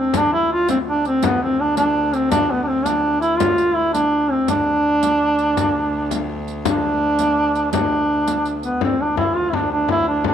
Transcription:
Already playing: D2 C4
0.13 D2, riq, frame drum
0.17 D4
0.33 E4
0.53 F4
0.68 C4, riq, frame drum
0.87 D4, frame drum
1.05 C4, riq
1.22 B3, riq, frame drum
1.43 C4
1.60 D4
1.77 D4, riq, frame drum
1.96 frame drum
2.13 C4, riq
2.31 D4, riq, frame drum
2.51 B3
2.64 C4 D4
2.86 D4, riq, frame drum
3.04 frame drum
3.21 E4, riq
3.38 F4, riq, frame drum
3.58 riq
3.75 E4
3.93 D4, riq, frame drum
4.31 C4, frame drum
4.47 D2 D4, riq, frame drum
5.03 riq, frame drum
5.21 frame drum
5.39 riq
5.57 riq, frame drum
6.11 riq, frame drum
6.29 frame drum
6.48 riq
6.65 D4, riq, frame drum
7.19 riq, frame drum
7.38 frame drum
7.55 riq
7.72 D4, riq, frame drum
8.28 riq, frame drum
8.45 riq
8.63 B3, riq
8.80 D2 C4, frame drum
9.01 D4
9.17 E4, frame drum
9.35 F4, frame drum
9.50 E4, frame drum
9.55 D4
9.72 D4
9.89 E4, frame drum
10.09 D4
10.24 D4, frame drum

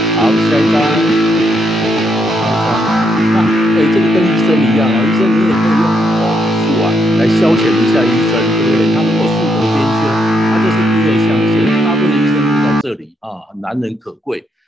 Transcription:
Already playing: A2 E3 A3
0.21 A2 E3 A3
0.37 E3 A3
0.67 E3 A3
0.80 A2 E3 A3
0.95 E3 A3
1.09 A2 E3 A3
1.39 A2 E3 A3
1.54 E3 A3
1.83 E3 A3
1.97 A2 E3 A3
2.28 A2 E3 A3
2.42 E3 A3
2.72 E3 A3
2.87 A2 E3 A3
3.03 E3 A3
3.17 A2 E3 A3
3.47 A2 E3 A3
5.52 A2 E3 A3
7.56 A2 E3 A3
9.61 A2 E3 A3
11.65 D3 A3 D4

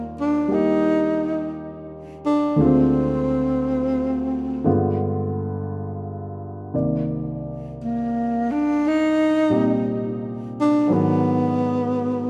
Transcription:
Already playing: D#2 D#3 G3 A#3 F4 D5
0.20 D4
0.48 G3 A#3 G4
0.53 D#4
2.26 D4
2.56 D2 D3 G#3 C4
2.61 C4 F4
4.64 G2 D3 G#3 B3 F4
6.74 C2 C3 D#3 A#3 D5
7.83 A#3
8.51 D4
8.87 D#4
9.50 A#2 G3 C4 G4
10.60 D4
10.87 G#2 D#3 F#3 A#4
10.92 B3

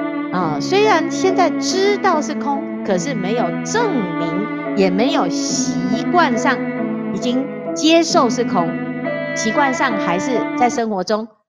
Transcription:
Already playing: A1 D4 A4
0.00 E4 E5
0.40 C#2 C#4
0.85 E4 E5
1.28 A4 E5
1.71 B3 E4 E5
2.12 A3 A4 E5
2.54 A3 E4 E5
2.95 E2 B3
3.36 E4 E5
3.78 D4 G#4 E5
4.20 E4 E5
4.65 C#4 G#4 E5
5.07 E4 E5
5.50 G#1 B3
5.92 E4 E5
6.34 B4 E5
6.76 A3 E4 E5
7.21 G#3 B4 E5
7.65 E4 E5
8.09 G#1 B3
8.57 E4 E5
9.05 E4 D5 E5
9.50 E4 E5
9.90 D4 D5 E5
10.34 E4 E5

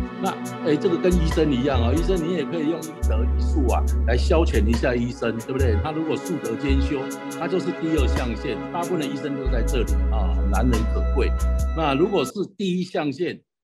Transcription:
Already playing: B3 F#4 A4 D5
0.26 shaker
0.46 shaker
1.11 B1, shaker
1.31 kick, cross-stick, shaker
1.74 E2
1.97 F#1, shaker
2.16 shaker
2.83 shaker
3.02 C#2 C#4, shaker
3.61 G#4 B4
3.69 shaker
3.88 shaker
4.54 C#2, shaker
4.73 kick, cross-stick, shaker
5.04 E5
5.40 shaker
5.59 E2, shaker
6.26 shaker
6.45 shaker
6.68 C#2
7.11 shaker
7.31 shaker
7.97 C#2, shaker
8.16 kick, cross-stick, shaker
8.83 shaker
9.02 shaker
9.45 G#1
9.68 shaker
9.88 B1 B3 E5, shaker
10.54 shaker
10.63 F#4
10.73 cross-stick, shaker
11.40 B1 D5, shaker
11.47 A4
11.59 kick, shaker
12.26 shaker

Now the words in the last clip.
那哎，这个跟医生一样啊，医生你也可以用医德医术啊来消遣一下医生，对不对？他如果术德兼修，他就是第二象限。大部分的医生都在这里啊，难能可贵。那如果是第一象限，